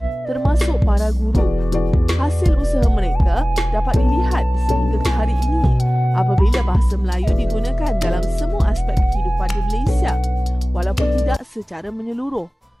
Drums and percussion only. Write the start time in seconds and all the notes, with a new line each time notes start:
0.45 kick
0.60 snare, closed hi-hat
0.82 kick
0.97 open hi-hat
1.35 kick, closed hi-hat
1.72 closed hi-hat
1.94 kick
2.08 snare, closed hi-hat
2.46 kick, closed hi-hat
2.83 kick, closed hi-hat
3.20 kick
3.56 snare, closed hi-hat
3.94 kick, closed hi-hat
4.31 closed hi-hat
4.69 closed hi-hat
5.05 snare, closed hi-hat
5.42 closed hi-hat
5.64 kick
5.80 closed hi-hat
6.38 kick
6.53 snare, closed hi-hat
6.75 kick
6.90 closed hi-hat, open hi-hat
7.12 closed hi-hat
7.27 kick, closed hi-hat
7.50 closed hi-hat
7.65 closed hi-hat
7.86 closed hi-hat
8.01 finger snap, closed hi-hat
8.23 closed hi-hat
8.38 closed hi-hat
8.60 kick, closed hi-hat
8.76 closed hi-hat
8.97 kick, closed hi-hat
9.12 closed hi-hat
9.49 finger snap, closed hi-hat
9.70 closed hi-hat
9.87 kick, closed hi-hat
10.08 closed hi-hat
10.24 closed hi-hat
10.46 closed hi-hat
10.61 closed hi-hat
10.82 closed hi-hat
10.97 finger snap, closed hi-hat
11.18 closed hi-hat